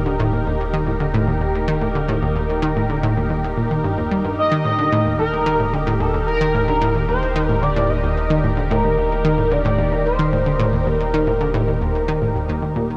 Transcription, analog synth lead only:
4.38 D#5
5.19 A#4
5.73 G4
6.00 A4
6.27 A#4
7.08 C5
7.48 A#4
7.62 D5
7.89 D#5
8.71 A#4
9.51 D5
10.06 C5
10.87 A#4

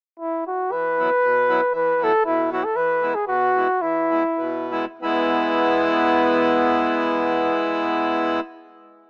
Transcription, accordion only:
0.70 E3
0.99 F#3 B3 E4
1.22 B2
1.49 F#3 B3 E4
1.73 E3
2.01 F#3 B3 E4
2.25 B2
2.52 F#3 B3 E4
2.75 E3
3.03 G#3 B3 E4
3.27 B2
3.56 G#3 B3 E4
3.81 E3
4.11 G#3 B3 E4
4.38 B2
4.72 G#3 B3 E4
5.02 G#3 B3 E4

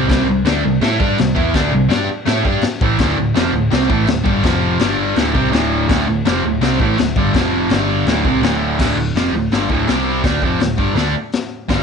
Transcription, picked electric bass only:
0.10 C2
0.28 C2
0.45 D2
0.64 C2
0.81 A2
1.01 G2
1.19 C2
1.36 E2
1.54 D2
1.71 C2
1.89 G2
2.08 muted picked electric bass stroke
2.27 A2
2.45 G2
2.63 muted picked electric bass stroke
2.81 A1
2.99 D1
3.16 D1
3.35 F1
3.53 D1
3.71 C2
3.90 A1
4.07 D1
4.26 G1
4.44 F1
4.79 G1
5.17 D1
5.35 C2
5.52 D1
5.90 D1
6.08 D1
6.26 F1
6.44 D1
6.61 C2
6.79 A1
6.98 D1
7.16 G1
7.34 F1
7.69 G1
8.06 D1
8.25 C2
8.41 D1
8.80 D1
8.95 D1
9.13 F1
9.31 D1
9.50 G1
9.69 D1
9.88 C2
10.24 D2
10.42 F1
10.60 D1
10.79 G1
10.94 D2
11.70 G1

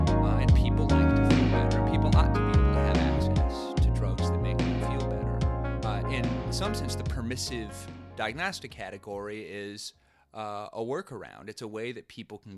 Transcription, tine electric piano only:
0.06 F#3 A#3 C#4 D#4
0.89 F#3 A#3 C#4 D#4
1.52 F#3 A#3 C#4 D#4
2.13 F#3 A#3 C#4 D#4
2.75 F#3 A#3 C#4 D#4
3.36 G#3 C4 C#4 F4
4.18 G#3 C4 C#4 F4
4.81 G#3 C4 C#4 F4
5.41 G#3 C4 C#4 F4
6.03 G#3 C4 C#4 F4
6.65 G#3 A#3 C#4 F4
7.46 G#3 A#3 C#4 F4
8.09 G#3 A#3 C#4 F4
8.70 G#3 A#3 C#4 F4
9.32 G#3 A#3 C#4 F4
9.93 G#3 A#3 C#4 F4

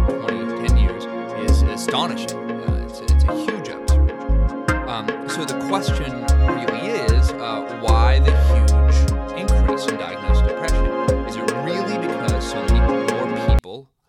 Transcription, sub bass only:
0.68 A#1
1.48 C#2
3.08 C#2
3.88 C#2
4.29 G#1
6.29 C#2
7.08 C#2
7.88 C#2
9.48 A#1
10.28 A#1
10.68 F1
12.68 A#1
13.48 A#1

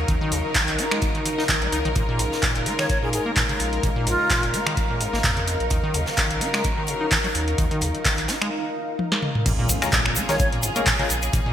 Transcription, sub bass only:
0.08 D#2
0.32 D#2
0.68 A#1
1.49 A#1
1.72 C#2
1.85 A#1
1.96 A#1
2.19 A#1
2.55 F1
3.60 A#1
3.83 A#1
4.07 A#1
4.43 F1
5.13 G#1
5.24 F2
5.60 A#1
5.71 D#2
5.94 D#2
6.30 A#1
7.35 D#2
7.58 D#2
7.82 D#2
8.18 A#1
9.46 A#1
9.69 A#1
10.06 F1
11.10 A#1
11.33 A#1

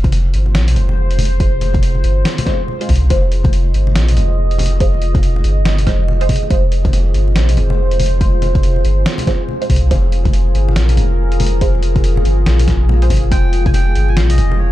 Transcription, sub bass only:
Already playing: F1
0.34 G1
0.55 A#1
0.76 F1
2.04 G1
2.89 C2
3.02 C2
3.10 F1
3.74 G1
3.95 A#1
4.17 F1
5.44 G1
5.87 F1
6.51 F1
7.14 G1
7.36 A#1
7.57 F1
8.85 G1
9.70 C2
9.83 C2
9.91 F1
10.55 G1
10.76 A#1
10.97 F1
12.25 G1
12.46 A#1
13.10 G#1
13.32 F1
13.96 G1
14.17 A#1
14.38 F1

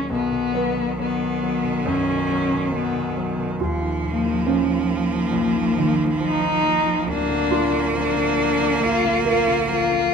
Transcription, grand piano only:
Already playing: A#2 F#3
0.10 B1 B2
0.32 B2
0.54 F#3
0.76 B2
0.99 F#3
1.22 B2
1.43 F#3
1.64 B2
1.85 F#2 F#3
2.08 B2
2.30 F#3
2.52 B2
2.72 F#3
2.96 B2
3.17 F#3
3.37 B2
3.60 D#1 D#2
3.82 D#3
4.04 A#2
4.25 D#3
4.46 F3
4.68 D#3
4.90 A#3
5.12 D#3
5.32 A#1 A#2
5.56 D#3
5.77 A#2
5.98 D#3
6.21 F3
6.41 D#3
6.63 A#3
6.84 D#3
7.06 D1
7.28 D3
7.49 A#2
7.71 D3
7.93 F3
8.14 D3
8.37 F3
8.60 D3
8.81 A#1 A#2
9.05 D3
9.25 A#2
9.48 D3
9.69 F3
9.91 D3

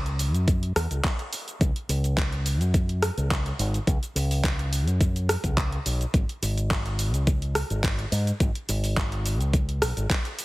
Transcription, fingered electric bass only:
Already playing: C#2
0.34 F#2
0.76 E2
0.91 C#2
1.61 C#2
1.89 C#2
2.61 F#2
3.17 C#2
3.59 G#1
3.87 C#2
4.15 C#2
4.87 F#2
5.44 C#2
5.86 B1
6.14 G#1
6.42 G#1
7.14 C#2
7.70 G#1
8.12 G#2
8.40 G#1
8.69 G#1
9.40 C#2
9.82 B1
9.97 G#1

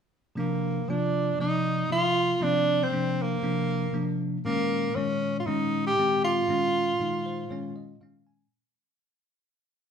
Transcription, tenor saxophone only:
0.38 A#3
0.89 D4
1.41 D#4
1.92 F4
2.43 D4
2.83 C4
3.22 A#3
4.45 A#3
4.95 C#4
5.40 F4
5.46 D#4
5.87 G4
6.24 F4

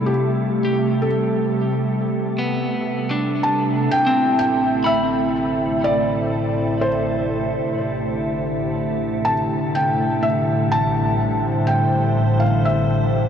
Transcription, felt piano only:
Already playing: E4
0.06 G4
1.02 A4
3.43 A5
3.91 G5
4.39 G5
4.86 E5
5.84 D5
6.81 C5
9.25 A5
9.75 G5
10.23 E5
10.72 A5
11.67 G5
12.40 F5
12.65 E5

